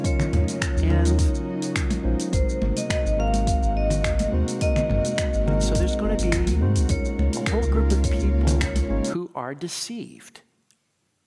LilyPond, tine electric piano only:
\new Staff \with { instrumentName = "Tine electric piano" } { \time 4/4 \key aes \mixolydian \tempo 4 = 105 <ges des' ees' f' bes'>4. <ges des' ees' f' bes'>16 r4. r16 <ges des' ees' f' c''>8 | <aes c' ees' ges' bes'>4. <aes c' ees' ges' bes'>16 r4. r16 <aes c' ees' ges' c''>8 | <aes c' ees' ges' bes'>4. <aes c' ees' ges' bes'>16 r4. r16 <aes c' ees' ges' c''>8 | <aes des' ees' f' bes'>4. <aes des' ees' f' bes'>16 r4. r16 <aes des' ees' f' des''>8 | }